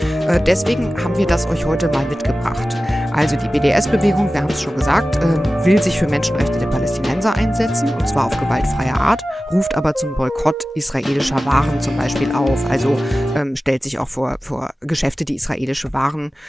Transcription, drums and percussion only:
0.00 kick loud
0.00 closed hi-hat medium
0.00 shaker medium
0.19 snare soft
0.19 closed hi-hat soft
0.19 shaker soft
0.32 kick medium
0.32 closed hi-hat medium
0.32 shaker soft
0.51 closed hi-hat soft
0.51 shaker soft
0.65 snare loud
0.65 shaker medium
0.82 closed hi-hat soft
0.82 shaker soft
0.96 closed hi-hat medium
0.96 shaker medium
1.15 closed hi-hat medium
1.15 shaker soft
1.28 kick loud
1.28 closed hi-hat medium
1.28 shaker medium
1.48 shaker soft
1.60 closed hi-hat medium
1.60 shaker soft
1.79 closed hi-hat medium
1.79 shaker soft
1.93 snare loud
1.93 shaker medium
2.10 shaker soft
2.24 kick medium
2.24 closed hi-hat medium
2.43 closed hi-hat medium
2.43 shaker soft
2.56 closed hi-hat medium
2.56 shaker medium
2.74 snare soft
2.74 closed hi-hat soft
2.74 shaker soft
2.88 kick medium
2.88 closed hi-hat medium
2.88 shaker soft
3.07 closed hi-hat soft
3.07 shaker soft
3.20 snare loud
3.20 shaker medium
3.39 shaker soft
3.53 closed hi-hat medium
3.53 shaker medium
3.70 closed hi-hat medium
3.70 shaker soft
3.83 closed hi-hat medium
3.83 shaker medium
4.03 closed hi-hat soft
4.03 shaker medium
4.15 closed hi-hat medium
4.15 shaker soft
4.34 closed hi-hat medium
4.34 shaker soft
4.48 snare loud
4.48 shaker medium
4.66 closed hi-hat soft
4.66 shaker soft
4.80 kick medium
4.80 closed hi-hat medium
4.99 closed hi-hat medium
4.99 shaker soft
5.13 kick loud
5.13 closed hi-hat medium
5.13 shaker medium
5.31 closed hi-hat soft
5.31 shaker soft
5.44 kick medium
5.44 closed hi-hat medium
5.44 shaker soft
5.62 closed hi-hat soft
5.62 shaker medium
5.77 snare loud
5.77 shaker medium
5.94 closed hi-hat soft
5.94 shaker medium
6.08 closed hi-hat medium
6.08 shaker soft
6.26 closed hi-hat medium
6.26 shaker soft
6.40 kick loud
6.40 closed hi-hat medium
6.40 shaker medium
6.58 closed hi-hat soft
6.58 shaker soft
6.72 closed hi-hat medium
6.72 shaker soft
6.90 closed hi-hat medium
6.90 shaker soft
7.04 snare loud
7.04 shaker medium
7.22 closed hi-hat soft
7.22 shaker soft
7.35 kick medium
7.35 closed hi-hat medium
7.53 closed hi-hat medium
7.53 shaker soft
7.67 closed hi-hat medium
7.67 shaker medium
7.86 snare soft
7.86 closed hi-hat soft
7.86 shaker soft
8.00 kick medium
8.00 closed hi-hat medium
8.00 shaker soft
8.17 closed hi-hat soft
8.17 shaker soft
8.32 snare loud
8.32 shaker medium
8.50 closed hi-hat soft
8.50 shaker soft
8.64 open hi-hat medium
8.64 shaker soft
8.80 closed hi-hat medium
8.80 shaker soft
8.95 kick loud
8.95 crash medium
11.05 snare medium
11.20 snare loud
11.37 snare loud
11.50 kick loud
11.50 crash medium
11.50 shaker medium
11.69 shaker medium
11.82 ride medium
11.82 shaker soft
12.00 ride medium
12.00 shaker soft
12.14 snare loud
12.14 ride medium
12.14 shaker medium
12.30 ride soft
12.30 shaker soft
12.46 kick medium
12.46 ride medium
12.62 ride soft
12.62 shaker soft
12.76 ride medium
12.76 shaker medium
12.94 snare soft
12.94 ride soft
12.94 shaker soft
13.09 kick medium
13.09 ride medium
13.09 shaker soft
13.27 ride soft
13.27 shaker soft

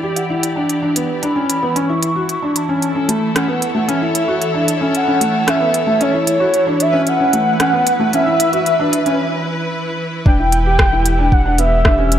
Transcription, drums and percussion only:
0.16 closed hi-hat soft
0.43 closed hi-hat medium
0.69 closed hi-hat soft
0.96 closed hi-hat medium
1.23 closed hi-hat soft
1.50 closed hi-hat medium
1.76 closed hi-hat soft
2.03 closed hi-hat medium
2.29 closed hi-hat soft
2.56 closed hi-hat medium
2.82 closed hi-hat soft
3.09 closed hi-hat medium
3.36 cross-stick medium
3.36 closed hi-hat soft
3.62 closed hi-hat medium
3.89 closed hi-hat soft
4.15 closed hi-hat medium
4.42 closed hi-hat soft
4.68 closed hi-hat medium
4.95 closed hi-hat soft
5.21 closed hi-hat medium
5.48 cross-stick medium
5.48 closed hi-hat soft
5.74 closed hi-hat medium
6.01 closed hi-hat soft
6.27 closed hi-hat medium
6.54 closed hi-hat soft
6.80 closed hi-hat medium
7.07 closed hi-hat soft
7.33 closed hi-hat medium
7.60 cross-stick medium
7.60 closed hi-hat soft
7.87 closed hi-hat medium
8.13 closed hi-hat soft
8.40 closed hi-hat medium
8.53 closed hi-hat soft
8.66 closed hi-hat soft
8.93 closed hi-hat medium
9.06 closed hi-hat soft
10.26 kick loud
10.52 closed hi-hat medium
10.79 kick loud
10.79 cross-stick loud
11.06 closed hi-hat medium
11.32 kick medium
11.58 closed hi-hat medium
11.85 kick loud
11.85 cross-stick medium
12.12 closed hi-hat medium

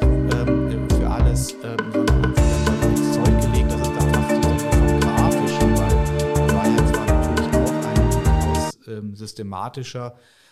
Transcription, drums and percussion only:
0.02 kick loud
0.31 cross-stick medium
0.31 closed hi-hat medium
0.90 kick loud
0.90 closed hi-hat medium
1.20 kick medium
1.49 closed hi-hat medium
1.79 cross-stick medium
2.08 kick medium
2.08 cross-stick medium
2.08 closed hi-hat medium
2.24 cross-stick medium
2.37 kick loud
2.37 crash medium
2.37 shaker medium
2.53 shaker soft
2.66 cross-stick medium
2.66 closed hi-hat medium
2.66 shaker medium
2.82 shaker medium
2.96 shaker medium
3.12 shaker soft
3.25 kick loud
3.25 closed hi-hat medium
3.25 shaker soft
3.41 shaker medium
3.55 kick medium
3.55 shaker medium
3.71 shaker soft
3.84 closed hi-hat medium
3.84 shaker soft
4.00 shaker medium
4.14 cross-stick medium
4.14 shaker medium
4.29 shaker medium
4.43 closed hi-hat medium
4.43 shaker medium
4.59 shaker medium
4.72 kick loud
4.72 shaker medium
4.88 shaker soft
5.02 cross-stick medium
5.02 closed hi-hat medium
5.02 shaker medium
5.18 shaker medium
5.31 shaker medium
5.47 shaker soft
5.61 closed hi-hat medium
5.61 shaker soft
5.76 shaker medium
5.90 kick medium
5.90 shaker medium
6.06 shaker soft
6.20 closed hi-hat medium
6.20 shaker soft
6.35 shaker medium
6.49 cross-stick medium
6.49 shaker medium
6.65 shaker medium
6.78 kick medium
6.78 cross-stick medium
6.78 closed hi-hat medium
6.78 shaker medium
6.94 cross-stick medium
6.94 shaker medium
7.08 kick loud
7.08 shaker medium
7.23 shaker soft
7.37 cross-stick loud
7.37 closed hi-hat medium
7.37 shaker medium
7.53 shaker medium
7.67 shaker medium
7.82 shaker soft
7.96 kick loud
7.96 closed hi-hat medium
7.96 shaker medium
8.12 shaker medium
8.25 kick medium
8.25 shaker medium
8.41 shaker soft
8.55 closed hi-hat medium
8.55 shaker soft

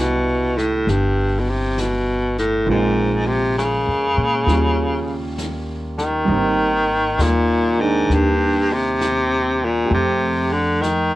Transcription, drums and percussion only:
0.58 snare soft
0.88 brush sweep soft
0.88 snare soft
1.78 snare soft
1.78 hi-hat pedal soft
2.38 snare soft
2.67 brush sweep soft
3.59 snare soft
3.59 hi-hat pedal soft
4.48 brush sweep soft
4.48 snare soft
5.38 snare soft
5.38 hi-hat pedal soft
5.98 snare soft
6.29 brush sweep soft
7.19 snare soft
7.19 hi-hat pedal soft
8.11 brush sweep soft
8.11 snare soft
9.01 snare soft
9.01 hi-hat pedal soft
9.93 brush sweep soft
10.83 snare soft
10.83 hi-hat pedal soft

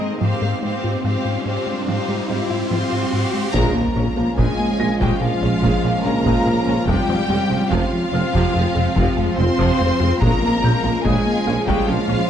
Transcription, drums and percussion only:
3.55 taiko medium
4.38 taiko medium
5.01 taiko medium
5.64 taiko medium
6.26 taiko medium
6.89 taiko medium
7.72 taiko medium
8.35 taiko medium
8.97 taiko medium
9.60 taiko medium
10.22 taiko medium
11.06 taiko medium
11.68 taiko medium

